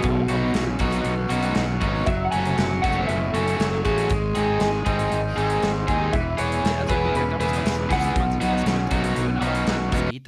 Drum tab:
HH |x-x-x-xxx-xxx-x-|x-xxx-x-x-xxx-xx|x-x-x-xxx-xxx-x-|x-xxx-x-x-xxx-xx|
SD |----o-------o---|----o-------o---|----o-------o---|----o-------o-o-|
BD |o-----o-------o-|o-----o-------o-|o-----o-------o-|o-----o-------o-|

HH |x-x-x-xxx-xxx-x-|
SD |----o-------o---|
BD |o-----o-------o-|